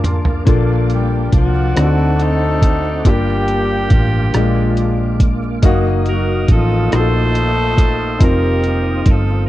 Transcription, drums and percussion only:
0.04 closed hi-hat, mid tom
0.25 floor tom
0.47 kick, closed hi-hat
0.90 closed hi-hat
1.32 kick, closed hi-hat
1.77 cross-stick, closed hi-hat
2.19 closed hi-hat
2.62 kick, closed hi-hat
3.05 kick, closed hi-hat
3.48 closed hi-hat
3.90 kick, closed hi-hat
4.34 cross-stick, closed hi-hat
4.77 closed hi-hat
5.20 kick, closed hi-hat
5.63 kick, closed hi-hat
6.06 closed hi-hat
6.48 kick, closed hi-hat
6.92 cross-stick, closed hi-hat
7.35 closed hi-hat
7.78 kick, closed hi-hat
8.20 kick, closed hi-hat
8.64 closed hi-hat
9.06 kick, closed hi-hat

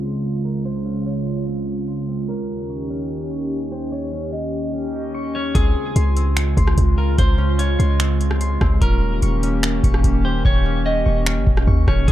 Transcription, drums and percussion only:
5.55 kick, closed hi-hat
5.96 closed hi-hat
6.17 closed hi-hat
6.37 finger snap, closed hi-hat
6.57 kick, closed hi-hat
6.67 cross-stick
6.78 kick, closed hi-hat
7.18 kick, closed hi-hat
7.59 closed hi-hat
7.80 closed hi-hat
8.00 finger snap, closed hi-hat
8.21 closed hi-hat
8.31 cross-stick
8.41 closed hi-hat
8.61 kick, cross-stick
8.82 kick, closed hi-hat
9.22 closed hi-hat
9.43 closed hi-hat
9.63 finger snap, closed hi-hat
9.84 kick, closed hi-hat
9.94 cross-stick
10.04 kick, closed hi-hat
10.45 kick
11.26 finger snap
11.47 kick
11.57 cross-stick
11.67 kick
11.88 kick, cross-stick
12.08 kick, closed hi-hat

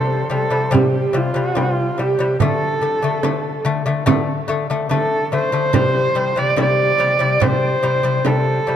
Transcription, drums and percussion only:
0.74 frame drum
1.16 frame drum
1.57 frame drum
1.98 frame drum
2.40 frame drum
2.80 frame drum
3.23 frame drum
4.07 frame drum
4.50 frame drum
4.91 frame drum
5.32 frame drum
5.74 frame drum
6.57 frame drum
7.42 frame drum
7.84 frame drum
8.25 frame drum
8.68 frame drum

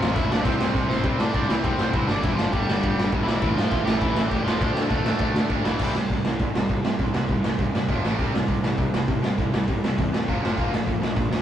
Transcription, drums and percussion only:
0.03 snare
0.16 kick, crash
0.32 snare
0.45 kick, crash
0.61 snare
0.74 kick, snare
0.90 snare
1.03 kick, ride
1.20 snare
1.34 kick, ride
1.50 snare
1.64 kick, ride
1.79 snare
1.93 kick, ride
2.09 snare
2.23 kick, ride
2.39 snare
2.53 kick, ride
2.69 snare
2.83 kick, ride
2.99 snare
3.12 kick, ride
3.28 snare
3.42 kick, ride
3.58 snare
3.71 kick, ride
3.87 snare
4.01 kick, ride
4.16 snare
4.31 kick, ride
4.48 snare
4.61 kick, ride
4.77 snare
4.90 kick, ride
5.06 snare
5.19 kick, ride
5.36 snare
5.50 kick, ride
5.65 snare
5.79 kick, crash
5.95 snare
6.10 kick, open hi-hat
6.25 snare
6.39 kick, open hi-hat
6.55 snare
6.69 kick, open hi-hat
6.85 snare
6.99 kick, open hi-hat
7.14 snare
7.28 kick, open hi-hat
7.44 snare
7.58 kick, open hi-hat
7.75 snare
7.88 kick, open hi-hat
8.05 snare
8.19 kick, open hi-hat
8.35 snare
8.48 kick, open hi-hat
8.64 snare
8.78 kick, open hi-hat
8.94 snare
9.08 kick, open hi-hat
9.24 snare
9.38 kick, open hi-hat
9.54 snare
9.68 kick, open hi-hat
9.84 snare
9.98 kick, open hi-hat
10.14 snare
10.28 kick, open hi-hat
10.45 snare
10.58 kick, open hi-hat
10.74 snare
10.87 kick, open hi-hat
11.03 snare
11.17 kick, open hi-hat
11.33 snare

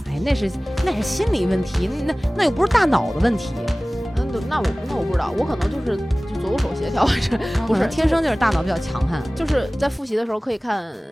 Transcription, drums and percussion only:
0.06 closed hi-hat
0.18 closed hi-hat
0.30 kick, closed hi-hat
0.42 closed hi-hat
0.54 closed hi-hat
0.66 closed hi-hat
0.78 kick, clap, closed hi-hat
1.02 clap, closed hi-hat
1.15 closed hi-hat
1.27 kick, closed hi-hat
1.51 closed hi-hat
1.63 closed hi-hat
1.75 kick, clap, closed hi-hat
1.87 closed hi-hat
1.99 closed hi-hat
2.11 closed hi-hat
2.23 kick, closed hi-hat
2.36 closed hi-hat
2.48 closed hi-hat
2.60 closed hi-hat
2.71 kick, clap, closed hi-hat
2.96 closed hi-hat
3.08 closed hi-hat
3.20 kick, closed hi-hat
3.45 closed hi-hat
3.57 closed hi-hat
3.69 kick, clap, closed hi-hat
3.81 closed hi-hat
3.93 closed hi-hat
4.05 closed hi-hat
4.17 kick, closed hi-hat
4.29 closed hi-hat
4.41 closed hi-hat
4.53 closed hi-hat
4.65 kick, clap, closed hi-hat
4.90 clap, closed hi-hat
5.02 closed hi-hat
5.14 kick, closed hi-hat
5.38 closed hi-hat
5.50 closed hi-hat
5.62 kick, clap, closed hi-hat
5.74 closed hi-hat
5.87 closed hi-hat
5.99 closed hi-hat
6.11 kick, closed hi-hat
6.23 closed hi-hat
6.35 closed hi-hat
6.47 closed hi-hat
6.59 kick, clap, closed hi-hat
6.71 closed hi-hat
6.83 closed hi-hat
6.95 closed hi-hat
7.07 kick, closed hi-hat
7.19 closed hi-hat
7.31 closed hi-hat
7.44 closed hi-hat
7.55 kick, clap, closed hi-hat
7.68 closed hi-hat
7.80 closed hi-hat
7.92 closed hi-hat
8.04 kick, closed hi-hat
8.16 closed hi-hat
8.28 closed hi-hat
8.40 closed hi-hat
8.52 kick, clap, closed hi-hat
8.65 closed hi-hat
8.77 clap, closed hi-hat
8.89 closed hi-hat
9.01 kick, closed hi-hat
9.13 closed hi-hat
9.25 closed hi-hat
9.37 closed hi-hat
9.49 kick, clap, closed hi-hat
9.61 closed hi-hat
9.73 closed hi-hat
9.86 closed hi-hat

